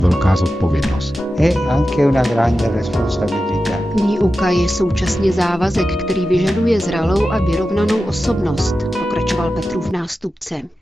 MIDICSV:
0, 0, Header, 1, 6, 480
1, 0, Start_track
1, 0, Tempo, 705882
1, 76, Time_signature, 4, 2, 24, 8
1, 6739, End_track
2, 0, Start_track
2, 0, Title_t, "Clean electric guitar"
2, 0, Program_c, 0, 27
2, 0, Note_on_c, 0, 75, 98
2, 88, Note_off_c, 0, 75, 0
2, 90, Note_on_c, 0, 73, 84
2, 1057, Note_off_c, 0, 73, 0
2, 1060, Note_on_c, 0, 71, 71
2, 1741, Note_off_c, 0, 71, 0
2, 2258, Note_on_c, 0, 70, 96
2, 2978, Note_off_c, 0, 70, 0
2, 2980, Note_on_c, 0, 73, 85
2, 3901, Note_off_c, 0, 73, 0
2, 3935, Note_on_c, 0, 75, 103
2, 4859, Note_off_c, 0, 75, 0
2, 4898, Note_on_c, 0, 73, 80
2, 5374, Note_off_c, 0, 73, 0
2, 5374, Note_on_c, 0, 71, 80
2, 5580, Note_off_c, 0, 71, 0
2, 6087, Note_on_c, 0, 71, 92
2, 6739, Note_off_c, 0, 71, 0
2, 6739, End_track
3, 0, Start_track
3, 0, Title_t, "Tine electric piano"
3, 0, Program_c, 1, 4
3, 0, Control_c, 1, 64, 127
3, 0, Note_on_c, 1, 56, 67
3, 0, Note_on_c, 1, 59, 66
3, 0, Note_on_c, 1, 63, 66
3, 0, Note_on_c, 1, 66, 65
3, 0, Note_on_c, 1, 73, 83
3, 75, Note_off_c, 1, 56, 0
3, 75, Note_on_c, 1, 56, 87
3, 78, Note_on_c, 1, 61, 86
3, 82, Note_off_c, 1, 63, 0
3, 82, Note_on_c, 1, 63, 89
3, 85, Control_c, 1, 64, 0
3, 86, Note_off_c, 1, 66, 0
3, 86, Note_on_c, 1, 66, 84
3, 88, Note_off_c, 1, 73, 0
3, 88, Note_on_c, 1, 71, 96
3, 90, Note_off_c, 1, 59, 0
3, 193, Control_c, 1, 64, 127
3, 640, Note_off_c, 1, 56, 0
3, 642, Note_off_c, 1, 61, 0
3, 644, Note_off_c, 1, 63, 0
3, 646, Note_off_c, 1, 66, 0
3, 647, Note_off_c, 1, 71, 0
3, 795, Note_on_c, 1, 56, 87
3, 799, Note_on_c, 1, 61, 80
3, 803, Note_on_c, 1, 63, 73
3, 804, Note_on_c, 1, 66, 78
3, 809, Note_on_c, 1, 71, 88
3, 1186, Note_off_c, 1, 56, 0
3, 1188, Note_off_c, 1, 61, 0
3, 1190, Note_off_c, 1, 63, 0
3, 1191, Note_off_c, 1, 66, 0
3, 1194, Note_off_c, 1, 71, 0
3, 1277, Note_on_c, 1, 56, 67
3, 1281, Note_on_c, 1, 61, 62
3, 1287, Note_on_c, 1, 63, 65
3, 1290, Note_on_c, 1, 66, 66
3, 1294, Note_on_c, 1, 68, 76
3, 1667, Note_off_c, 1, 56, 0
3, 1669, Note_off_c, 1, 61, 0
3, 1672, Note_off_c, 1, 63, 0
3, 1674, Note_off_c, 1, 66, 0
3, 1676, Note_off_c, 1, 68, 0
3, 1756, Note_on_c, 1, 56, 83
3, 1760, Note_on_c, 1, 61, 82
3, 1764, Note_on_c, 1, 63, 83
3, 1766, Note_on_c, 1, 66, 85
3, 1769, Note_on_c, 1, 71, 94
3, 1952, Note_off_c, 1, 56, 0
3, 1954, Note_off_c, 1, 61, 0
3, 1955, Note_off_c, 1, 63, 0
3, 1957, Note_off_c, 1, 66, 0
3, 1958, Note_off_c, 1, 71, 0
3, 1996, Note_on_c, 1, 56, 110
3, 2000, Note_on_c, 1, 61, 95
3, 2003, Note_on_c, 1, 65, 92
3, 2005, Control_c, 1, 64, 0
3, 2006, Note_on_c, 1, 66, 105
3, 2012, Note_on_c, 1, 70, 121
3, 2138, Control_c, 1, 64, 127
3, 2561, Note_off_c, 1, 56, 0
3, 2563, Note_off_c, 1, 61, 0
3, 2564, Note_off_c, 1, 65, 0
3, 2566, Note_off_c, 1, 66, 0
3, 2569, Note_off_c, 1, 70, 0
3, 2719, Note_on_c, 1, 56, 76
3, 2722, Note_on_c, 1, 61, 68
3, 2727, Note_on_c, 1, 65, 66
3, 2729, Note_on_c, 1, 66, 60
3, 2733, Note_on_c, 1, 70, 76
3, 3438, Note_off_c, 1, 56, 0
3, 3439, Note_off_c, 1, 61, 0
3, 3439, Note_on_c, 1, 55, 77
3, 3440, Note_on_c, 1, 62, 71
3, 3441, Note_off_c, 1, 66, 0
3, 3442, Note_off_c, 1, 65, 0
3, 3444, Note_off_c, 1, 70, 0
3, 3444, Note_on_c, 1, 64, 73
3, 3446, Control_c, 1, 64, 0
3, 3449, Note_on_c, 1, 66, 71
3, 3453, Note_on_c, 1, 71, 87
3, 3553, Control_c, 1, 64, 127
3, 3842, Note_off_c, 1, 55, 0
3, 3842, Note_off_c, 1, 62, 0
3, 3845, Note_off_c, 1, 64, 0
3, 3847, Note_off_c, 1, 66, 0
3, 3849, Note_off_c, 1, 71, 0
3, 3913, Note_on_c, 1, 54, 93
3, 3918, Note_on_c, 1, 61, 77
3, 3918, Note_on_c, 1, 63, 78
3, 3923, Note_on_c, 1, 65, 83
3, 3925, Control_c, 1, 64, 0
3, 3927, Note_on_c, 1, 70, 98
3, 4025, Control_c, 1, 64, 127
3, 4479, Note_off_c, 1, 54, 0
3, 4482, Note_off_c, 1, 61, 0
3, 4482, Note_off_c, 1, 63, 0
3, 4485, Note_off_c, 1, 65, 0
3, 4486, Note_off_c, 1, 70, 0
3, 4632, Note_on_c, 1, 54, 85
3, 4637, Note_on_c, 1, 61, 81
3, 4641, Note_on_c, 1, 63, 70
3, 4643, Note_on_c, 1, 65, 74
3, 4646, Note_on_c, 1, 70, 93
3, 5025, Note_off_c, 1, 54, 0
3, 5027, Note_off_c, 1, 61, 0
3, 5029, Note_off_c, 1, 63, 0
3, 5030, Note_off_c, 1, 65, 0
3, 5032, Note_off_c, 1, 70, 0
3, 5112, Note_on_c, 1, 54, 67
3, 5115, Note_on_c, 1, 61, 60
3, 5119, Note_on_c, 1, 63, 61
3, 5123, Note_on_c, 1, 65, 58
3, 5129, Note_on_c, 1, 73, 73
3, 5505, Note_off_c, 1, 54, 0
3, 5506, Note_off_c, 1, 61, 0
3, 5508, Note_off_c, 1, 63, 0
3, 5510, Note_off_c, 1, 65, 0
3, 5513, Note_off_c, 1, 73, 0
3, 5595, Note_on_c, 1, 54, 89
3, 5601, Note_on_c, 1, 61, 85
3, 5602, Note_on_c, 1, 63, 84
3, 5608, Note_on_c, 1, 65, 82
3, 5611, Note_on_c, 1, 70, 99
3, 5791, Note_off_c, 1, 54, 0
3, 5794, Note_off_c, 1, 61, 0
3, 5794, Note_off_c, 1, 63, 0
3, 5797, Note_off_c, 1, 65, 0
3, 5799, Note_off_c, 1, 70, 0
3, 5832, Note_on_c, 1, 56, 115
3, 5836, Note_on_c, 1, 59, 98
3, 5840, Note_on_c, 1, 63, 94
3, 5843, Note_on_c, 1, 66, 99
3, 5845, Control_c, 1, 64, 0
3, 5846, Note_on_c, 1, 68, 98
3, 5891, Note_on_c, 1, 71, 119
3, 5895, Note_off_c, 1, 68, 0
3, 5965, Control_c, 1, 64, 127
3, 6399, Note_off_c, 1, 56, 0
3, 6401, Note_off_c, 1, 59, 0
3, 6403, Note_off_c, 1, 63, 0
3, 6404, Note_off_c, 1, 66, 0
3, 6428, Note_off_c, 1, 71, 0
3, 6561, Note_on_c, 1, 56, 77
3, 6563, Note_on_c, 1, 59, 60
3, 6566, Note_on_c, 1, 63, 65
3, 6569, Note_on_c, 1, 66, 63
3, 6576, Note_on_c, 1, 71, 81
3, 6739, Note_off_c, 1, 56, 0
3, 6739, Note_off_c, 1, 59, 0
3, 6739, Note_off_c, 1, 63, 0
3, 6739, Note_off_c, 1, 66, 0
3, 6739, Note_off_c, 1, 71, 0
3, 6739, End_track
4, 0, Start_track
4, 0, Title_t, "Fingered electric bass"
4, 0, Program_c, 2, 33
4, 0, Note_on_c, 2, 35, 90
4, 83, Note_off_c, 2, 35, 0
4, 83, Note_on_c, 2, 37, 89
4, 208, Note_off_c, 2, 37, 0
4, 473, Note_on_c, 2, 49, 91
4, 567, Note_on_c, 2, 37, 93
4, 578, Note_off_c, 2, 49, 0
4, 775, Note_off_c, 2, 37, 0
4, 946, Note_on_c, 2, 39, 90
4, 1028, Note_off_c, 2, 39, 0
4, 1044, Note_on_c, 2, 37, 101
4, 1253, Note_off_c, 2, 37, 0
4, 1432, Note_on_c, 2, 35, 83
4, 1511, Note_off_c, 2, 35, 0
4, 1669, Note_on_c, 2, 39, 96
4, 1750, Note_off_c, 2, 39, 0
4, 1768, Note_on_c, 2, 29, 88
4, 1975, Note_off_c, 2, 29, 0
4, 2005, Note_on_c, 2, 30, 96
4, 2213, Note_off_c, 2, 30, 0
4, 2395, Note_on_c, 2, 32, 98
4, 2685, Note_off_c, 2, 32, 0
4, 2868, Note_on_c, 2, 34, 82
4, 2949, Note_off_c, 2, 34, 0
4, 3343, Note_on_c, 2, 32, 91
4, 3426, Note_off_c, 2, 32, 0
4, 3450, Note_on_c, 2, 28, 101
4, 3572, Note_off_c, 2, 28, 0
4, 3594, Note_on_c, 2, 40, 82
4, 3672, Note_off_c, 2, 40, 0
4, 3833, Note_on_c, 2, 37, 84
4, 3912, Note_off_c, 2, 37, 0
4, 3924, Note_on_c, 2, 39, 93
4, 4049, Note_off_c, 2, 39, 0
4, 4311, Note_on_c, 2, 51, 89
4, 4409, Note_on_c, 2, 41, 91
4, 4419, Note_off_c, 2, 51, 0
4, 4615, Note_off_c, 2, 41, 0
4, 4787, Note_on_c, 2, 39, 85
4, 4868, Note_off_c, 2, 39, 0
4, 4886, Note_on_c, 2, 37, 113
4, 5094, Note_off_c, 2, 37, 0
4, 5274, Note_on_c, 2, 41, 87
4, 5352, Note_off_c, 2, 41, 0
4, 5510, Note_on_c, 2, 37, 90
4, 5590, Note_off_c, 2, 37, 0
4, 5604, Note_on_c, 2, 30, 84
4, 5813, Note_off_c, 2, 30, 0
4, 5843, Note_on_c, 2, 32, 94
4, 6052, Note_off_c, 2, 32, 0
4, 6235, Note_on_c, 2, 34, 89
4, 6525, Note_off_c, 2, 34, 0
4, 6706, Note_on_c, 2, 35, 85
4, 6739, Note_off_c, 2, 35, 0
4, 6739, End_track
5, 0, Start_track
5, 0, Title_t, "Muted fingered electric bass strokes"
5, 329, Note_on_c, 9, 29, 42
5, 397, Note_off_c, 9, 29, 0
5, 2731, Note_on_c, 9, 29, 45
5, 2799, Note_off_c, 9, 29, 0
5, 3212, Note_on_c, 9, 29, 48
5, 3280, Note_off_c, 9, 29, 0
5, 4166, Note_on_c, 9, 29, 45
5, 4234, Note_off_c, 9, 29, 0
5, 6571, Note_on_c, 9, 29, 47
5, 6639, Note_off_c, 9, 29, 0
5, 6739, End_track
6, 0, Start_track
6, 0, Title_t, "Drums"
6, 77, Note_on_c, 9, 36, 114
6, 77, Note_on_c, 9, 42, 69
6, 145, Note_off_c, 9, 36, 0
6, 145, Note_off_c, 9, 42, 0
6, 311, Note_on_c, 9, 42, 61
6, 335, Note_on_c, 9, 38, 28
6, 379, Note_off_c, 9, 42, 0
6, 403, Note_off_c, 9, 38, 0
6, 560, Note_on_c, 9, 42, 82
6, 568, Note_on_c, 9, 26, 97
6, 571, Note_on_c, 9, 38, 115
6, 628, Note_off_c, 9, 42, 0
6, 636, Note_off_c, 9, 26, 0
6, 639, Note_off_c, 9, 38, 0
6, 780, Note_on_c, 9, 42, 67
6, 848, Note_off_c, 9, 42, 0
6, 939, Note_on_c, 9, 36, 81
6, 1007, Note_off_c, 9, 36, 0
6, 1024, Note_on_c, 9, 42, 69
6, 1092, Note_off_c, 9, 42, 0
6, 1181, Note_on_c, 9, 36, 92
6, 1249, Note_off_c, 9, 36, 0
6, 1278, Note_on_c, 9, 42, 63
6, 1346, Note_off_c, 9, 42, 0
6, 1448, Note_on_c, 9, 38, 32
6, 1516, Note_off_c, 9, 38, 0
6, 1524, Note_on_c, 9, 42, 76
6, 1531, Note_on_c, 9, 26, 90
6, 1535, Note_on_c, 9, 38, 105
6, 1592, Note_off_c, 9, 42, 0
6, 1599, Note_off_c, 9, 26, 0
6, 1603, Note_off_c, 9, 38, 0
6, 1664, Note_on_c, 9, 36, 98
6, 1684, Note_on_c, 9, 38, 40
6, 1732, Note_off_c, 9, 36, 0
6, 1752, Note_off_c, 9, 38, 0
6, 1761, Note_on_c, 9, 42, 79
6, 1829, Note_off_c, 9, 42, 0
6, 1995, Note_on_c, 9, 42, 70
6, 1998, Note_on_c, 9, 36, 106
6, 2063, Note_off_c, 9, 42, 0
6, 2066, Note_off_c, 9, 36, 0
6, 2231, Note_on_c, 9, 42, 53
6, 2254, Note_on_c, 9, 38, 30
6, 2299, Note_off_c, 9, 42, 0
6, 2322, Note_off_c, 9, 38, 0
6, 2483, Note_on_c, 9, 42, 79
6, 2491, Note_on_c, 9, 26, 92
6, 2494, Note_on_c, 9, 38, 108
6, 2551, Note_off_c, 9, 42, 0
6, 2559, Note_off_c, 9, 26, 0
6, 2562, Note_off_c, 9, 38, 0
6, 2705, Note_on_c, 9, 42, 60
6, 2773, Note_off_c, 9, 42, 0
6, 2861, Note_on_c, 9, 36, 82
6, 2929, Note_off_c, 9, 36, 0
6, 2950, Note_on_c, 9, 42, 70
6, 3018, Note_off_c, 9, 42, 0
6, 3102, Note_on_c, 9, 36, 99
6, 3170, Note_off_c, 9, 36, 0
6, 3199, Note_on_c, 9, 42, 66
6, 3267, Note_off_c, 9, 42, 0
6, 3335, Note_on_c, 9, 36, 94
6, 3365, Note_on_c, 9, 38, 29
6, 3403, Note_off_c, 9, 36, 0
6, 3433, Note_off_c, 9, 38, 0
6, 3442, Note_on_c, 9, 42, 88
6, 3449, Note_on_c, 9, 26, 88
6, 3453, Note_on_c, 9, 38, 118
6, 3510, Note_off_c, 9, 42, 0
6, 3517, Note_off_c, 9, 26, 0
6, 3521, Note_off_c, 9, 38, 0
6, 3603, Note_on_c, 9, 38, 40
6, 3671, Note_off_c, 9, 38, 0
6, 3680, Note_on_c, 9, 42, 81
6, 3748, Note_off_c, 9, 42, 0
6, 3827, Note_on_c, 9, 36, 95
6, 3895, Note_off_c, 9, 36, 0
6, 3908, Note_on_c, 9, 42, 76
6, 3916, Note_on_c, 9, 36, 108
6, 3976, Note_off_c, 9, 42, 0
6, 3984, Note_off_c, 9, 36, 0
6, 4147, Note_on_c, 9, 42, 56
6, 4171, Note_on_c, 9, 38, 29
6, 4215, Note_off_c, 9, 42, 0
6, 4239, Note_off_c, 9, 38, 0
6, 4400, Note_on_c, 9, 42, 79
6, 4408, Note_on_c, 9, 26, 91
6, 4411, Note_on_c, 9, 38, 113
6, 4468, Note_off_c, 9, 42, 0
6, 4476, Note_off_c, 9, 26, 0
6, 4479, Note_off_c, 9, 38, 0
6, 4623, Note_on_c, 9, 42, 65
6, 4691, Note_off_c, 9, 42, 0
6, 4781, Note_on_c, 9, 36, 88
6, 4849, Note_off_c, 9, 36, 0
6, 4869, Note_on_c, 9, 42, 70
6, 4937, Note_off_c, 9, 42, 0
6, 5021, Note_on_c, 9, 36, 89
6, 5089, Note_off_c, 9, 36, 0
6, 5119, Note_on_c, 9, 42, 60
6, 5187, Note_off_c, 9, 42, 0
6, 5286, Note_on_c, 9, 38, 32
6, 5354, Note_off_c, 9, 38, 0
6, 5362, Note_on_c, 9, 42, 84
6, 5370, Note_on_c, 9, 26, 91
6, 5373, Note_on_c, 9, 38, 107
6, 5430, Note_off_c, 9, 42, 0
6, 5438, Note_off_c, 9, 26, 0
6, 5441, Note_off_c, 9, 38, 0
6, 5503, Note_on_c, 9, 36, 102
6, 5523, Note_on_c, 9, 38, 38
6, 5571, Note_off_c, 9, 36, 0
6, 5591, Note_off_c, 9, 38, 0
6, 5601, Note_on_c, 9, 42, 75
6, 5669, Note_off_c, 9, 42, 0
6, 5832, Note_on_c, 9, 42, 66
6, 5837, Note_on_c, 9, 36, 125
6, 5900, Note_off_c, 9, 42, 0
6, 5905, Note_off_c, 9, 36, 0
6, 6069, Note_on_c, 9, 42, 59
6, 6093, Note_on_c, 9, 38, 29
6, 6137, Note_off_c, 9, 42, 0
6, 6161, Note_off_c, 9, 38, 0
6, 6320, Note_on_c, 9, 42, 76
6, 6328, Note_on_c, 9, 26, 98
6, 6331, Note_on_c, 9, 38, 109
6, 6388, Note_off_c, 9, 42, 0
6, 6396, Note_off_c, 9, 26, 0
6, 6399, Note_off_c, 9, 38, 0
6, 6544, Note_on_c, 9, 42, 62
6, 6612, Note_off_c, 9, 42, 0
6, 6701, Note_on_c, 9, 36, 86
6, 6739, Note_off_c, 9, 36, 0
6, 6739, End_track
0, 0, End_of_file